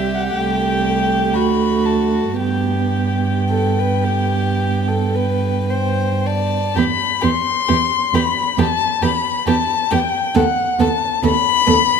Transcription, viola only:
Already playing: G3
0.38 A3
2.41 B3
6.78 B3
7.23 B3
7.69 B3
8.14 B3
8.58 B3
9.03 B3
9.48 B3
9.92 B3
10.35 B3
10.79 B3
11.23 B3
11.67 B3

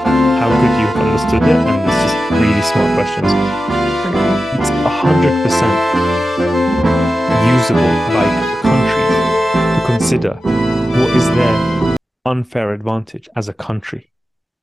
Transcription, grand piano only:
0.05 D2 D3 A3 B3 F4
0.50 D2 D3 A3 B3 F4
0.95 D2 D3 A3 B3 F4
1.24 C#2
1.28 D2
1.34 D#2
1.40 E2 E3 A3 B3 A4
1.85 B1 B2 E3 A3 B3 A4
2.30 E2 E3 G#3 B3 G#4
2.76 B1 B2 E3 G#3 B3 G#4
3.22 G1 G2 F3 B3 D4 G4
3.68 D2 D3 F3 B3 D4 G4
4.13 G1 G2 F3 B3 D4 G4
4.58 D2 D3 F3 B3 D4 G4
5.03 F2 F3 C4 D4 A4
5.47 F2 F3 C4 D4 A4
5.93 F2 F3 C4 D4 A4
6.37 F2 F3 C4 D4 A4
6.67 C#2
6.72 D2
6.78 D#2
6.83 E2 E3 A3 C4 A4
7.28 E2 E3 A3 C4 A4
7.73 E2 E3 B3 D4 G#4
8.18 B1 B2 E3 B3 D4 G#4
8.64 A1 A2 E3 A3 C4 G4
9.08 E1 E2 E3 A3 C4 G4
9.54 A1 A2 E3 A3 C4 G4
10.00 E1 E2 E3 A3 C4 G4
10.44 A1 A2 C3 A3 B3 E4
11.12 E1 E2 B2 C3 A3 E4
11.80 A1 A2 C3 A3 B3 E4

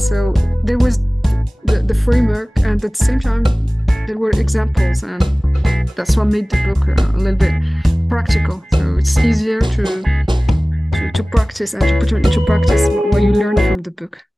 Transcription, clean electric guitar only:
0.35 B3 E4 G#4
1.24 C#4 E4 A4
2.12 C#4 E4 A4
3.00 C#4 E4 A4
3.88 C#4 E4 A4
4.10 muted clean electric guitar stroke
4.76 B3 E4 G#4
5.63 B3 E4 G#4
6.51 B3 E4 G#4
7.39 B3 E4 G#4
8.28 B3 D#4 G#4
9.15 B3 D#4 G#4
10.03 B3 D#4 G#4
10.92 B3 D#4 G#4
11.81 B3 E4 G#4
12.68 B3 E4 G#4
13.56 B3 E4 G#4

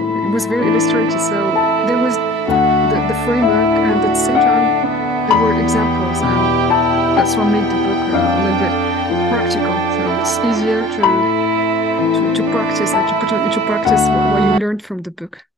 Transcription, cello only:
0.61 D4
1.09 E4
2.49 F#4
2.95 D4
3.42 E4
3.89 F#4
4.36 D4
4.84 B3
6.23 G4
6.70 E4
7.18 B3
8.14 D4
9.11 F4
9.60 D4
10.06 E4
10.55 F4
11.03 E4
11.98 C4
12.46 D4
12.93 E4
13.86 F#4

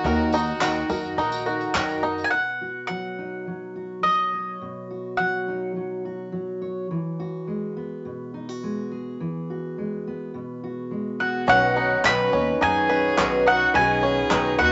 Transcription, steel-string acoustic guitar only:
2.33 B2
2.61 F#4
2.89 F#3
3.19 D#4
3.47 F#3
3.76 F#4
4.04 F#3
4.33 C#5
4.62 B2
4.90 F#4
5.19 F#3
5.48 D#4
5.76 F#3
6.05 F#4
6.32 F#3
6.62 C#5
6.91 E3
7.20 F#4
7.47 G#3
7.77 B3
8.05 B2
8.34 D#4
8.49 F#4
8.64 G#3
8.92 G#4
9.20 E3
9.50 F#4
9.78 G#3
10.07 B3
10.34 B2
10.64 F#4
10.91 G#3
11.20 G#4

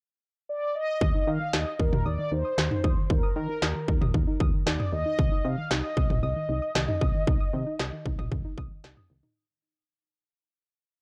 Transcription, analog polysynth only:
0.49 D5
0.75 D#5
1.27 F5
1.54 D#5
1.80 A#4
2.06 D5
2.32 C5
3.10 A#4
3.36 A#4
4.66 D5
4.93 D#5
5.45 F5
5.71 D#5
6.23 D#5

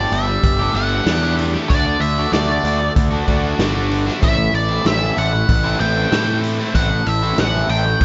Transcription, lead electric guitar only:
Already playing: D5
0.13 E5
0.75 F#5
1.69 D5
2.00 E5
2.33 D5
4.24 E5
4.55 D5
4.87 E5
5.18 F#5
5.80 G5
6.75 F#5
7.07 E5
7.39 F#5
7.70 G5

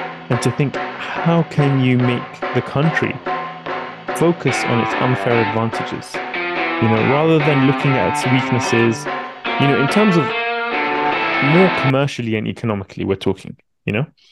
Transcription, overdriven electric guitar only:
4.48 A2
4.90 G2
5.31 D3
5.53 A2
6.16 muted overdriven electric guitar stroke
6.35 F3
6.56 E3
6.97 A2
7.18 A2
7.40 C3
7.80 D3
8.22 C3
8.63 G3
8.85 D3
9.46 A#3
9.89 A3
10.30 A#3
10.71 D3
11.12 A2 E3 C4 E4 A4
11.33 C4 E4 A4
11.53 E3 C4 E4 A4

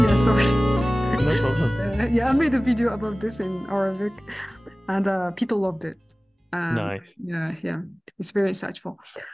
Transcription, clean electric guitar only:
Already playing: D4 A4
0.09 B3 C#5
0.45 D4
0.82 A4
1.20 D4
1.57 C#5
1.93 A4
2.29 D3 E4
2.65 F3
3.04 C4
3.40 F3
3.78 D4
3.94 E4
4.15 C4
4.50 A#3 C5
4.87 C#4
5.26 G#4
5.63 C#4
6.00 C5
6.38 G#4

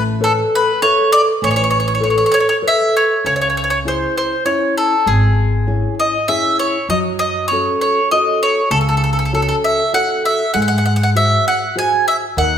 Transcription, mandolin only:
0.24 A4
0.55 B4
0.82 C#5
1.12 D5
1.44 C#5
1.51 C#5
1.56 C#5
1.64 C#5
1.71 C#5
1.80 C#5
1.88 C#5
1.95 C#5
2.04 C#5
2.10 C#5
2.18 C#5
2.26 C#5
2.32 C#5
2.40 C#5
2.49 C#5
2.68 E5
2.97 C#5
3.26 C#5
3.36 C#5
3.41 C#5
3.50 C#5
3.57 C#5
3.64 C#5
3.70 C#5
3.88 C5
4.17 C5
4.46 C#5
4.77 A4
5.07 G#4
6.00 D#5
6.28 E5
6.59 C#5
6.90 D#5
7.19 D#5
7.48 C#5
7.81 C#5
8.11 D#5
8.43 C#5
8.71 A4
8.81 A4
8.89 A4
8.97 A4
9.04 A4
9.13 A4
9.19 A4
9.25 A4
9.35 A4
9.42 A4
9.49 A4
9.64 E5
9.94 F#5
10.25 E5
10.54 F#5
10.62 F#5
10.68 F#5
10.78 F#5
10.86 F#5
10.96 F#5
11.03 F#5
11.16 E5
11.48 F#5
11.79 G#5
12.08 E5
12.38 F#5

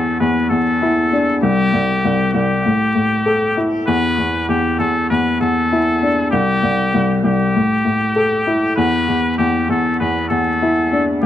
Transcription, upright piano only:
Already playing: E2
0.20 E2
0.50 E2
0.82 E4
1.13 D4
1.43 C2
1.73 C2
2.05 C2
2.34 C2
2.66 A2
2.95 A2
3.26 A4
3.57 E4
3.87 E2
4.18 E2
4.49 E2
4.79 E2
5.11 E2
5.40 E2
5.72 E4
6.03 D4
6.32 C2
6.63 C2
6.94 C2
7.24 C2
7.55 A2
7.85 A2
8.16 A4
8.47 E4
8.77 E2
9.08 E2
9.39 E2
9.69 E2
10.00 E2
10.30 E2
10.62 E4
10.92 D4

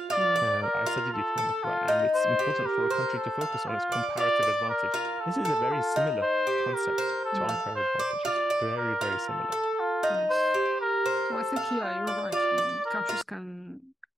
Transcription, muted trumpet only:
0.11 D5
0.62 A#4
1.13 A4
1.64 F4
2.15 C5
2.66 A#4
3.17 A4
3.68 F4
4.19 D5
4.69 A#4
5.20 A4
5.71 F4
6.22 C5
6.73 A#4
7.24 A4
7.75 C5
8.26 D5
8.77 A#4
9.28 A4
9.79 F4
10.30 C5
10.81 A#4
11.32 A4
11.83 F4
12.34 D5
12.85 A#4

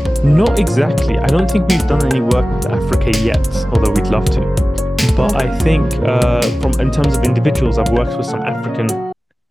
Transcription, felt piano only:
Already playing: A#2 C#3 F3
0.26 A#2
0.46 C#4
0.67 A#2
0.88 C#3
1.08 A#2
1.29 F3
1.90 A#2
2.11 C#4
2.31 F#2
2.52 C#3
2.72 F#2
2.93 F#3
3.55 F#2
3.75 C#4
3.96 F#2
4.17 C#3
4.37 F#2
4.58 F#3
5.19 F#2
5.40 C#4
5.60 A#2
5.81 C#3
6.01 A#2
6.22 F3
6.83 A#2
7.04 C#4
7.25 A#2
7.45 C#3
7.66 A#2
7.86 F3
8.48 A#2
8.68 C#4

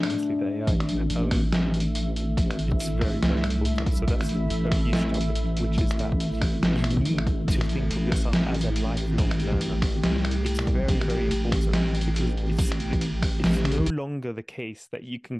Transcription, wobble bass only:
0.67 A1
1.10 A1
2.37 A1
3.23 C2
4.08 A1
4.50 A1
5.78 A1
6.63 A1
7.48 A1
7.91 A1
9.18 A1
10.03 C2
10.88 A1
11.31 A1
12.59 A1
13.44 A1
13.86 A1

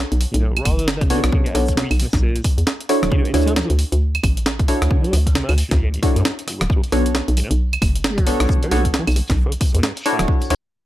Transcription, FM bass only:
0.12 B1
0.34 B1
0.65 F#1
1.24 B1
1.55 B1
1.91 B1
2.13 B1
2.58 E2
3.03 D1
3.34 D2
3.70 D2
3.92 D2
4.24 A1
4.82 D2
5.13 D2
5.49 D2
5.71 D2
6.16 F#2
6.61 D1
6.92 B1
7.28 B1
7.51 B1
7.82 F#1
8.40 B1
8.71 B1
9.07 B1
9.30 B1
9.74 E2
10.19 D1
10.50 D2

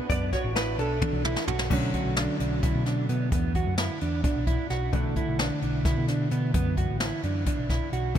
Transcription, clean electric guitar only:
0.10 B3
0.33 F#4
0.55 E4
0.79 D4
1.02 D4
1.25 E4
1.48 F#4
1.71 D4
1.94 F#4
2.17 D4
2.40 D4
2.63 E4
2.86 D4
3.09 B3
3.32 B3
3.55 F#4
3.78 E4
4.02 D4
4.24 D4
4.47 E4
4.70 F#4
4.93 D4
5.17 E4
5.40 D4
5.63 D4
5.85 E4
6.09 D4
6.32 B3
6.54 B3
6.78 F#4
7.01 E4
7.24 D4
7.47 D4
7.70 E4
7.93 F#4

